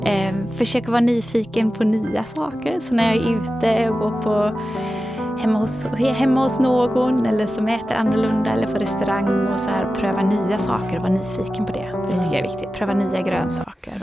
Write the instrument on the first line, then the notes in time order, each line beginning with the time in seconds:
grand piano
0.00 C2 E3 G4 C5 E5 B5
1.54 G3
2.04 G6 C7
2.51 C4
2.99 E2 B3
3.25 B5
3.47 F#5
3.70 G4
3.89 A3 B5
4.13 F#5
4.33 G4
4.55 B5
4.75 G3 F#5
4.98 G4
5.18 B3 B5
5.40 F#5
5.62 G1
5.82 A5
6.02 A3 E5
6.24 G4
6.44 G3 A5
6.66 E5
6.84 A3 G4
7.06 A5
7.25 E5
7.47 G4
7.66 A5
7.87 E5
8.06 A1 C4
8.28 A5
8.47 E5
8.67 G4
8.86 G3 A5
9.08 E5
9.27 B3 G4
9.49 A5
9.70 A3 E5
9.93 G4
10.12 G3 A5
10.36 E5
10.57 B1 F#3
10.82 F#5
11.04 D5
11.28 F#4
11.50 F#5
11.73 D5
11.94 G3 F#4
12.18 F#5
12.41 D5
12.66 F#4
12.87 C4 F#5
13.11 D5
13.33 E2 B3
13.56 F#5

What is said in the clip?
Eh, försöker vara nyfiken på nya saker. Så när jag är ute och går på hemma hos, hemma hos någon eller som äter annorlunda eller på restaurang och så här och pröva nya saker och vara nyfiken på det. För det tycker jag är Mm. viktigt. Pröva nya grönsaker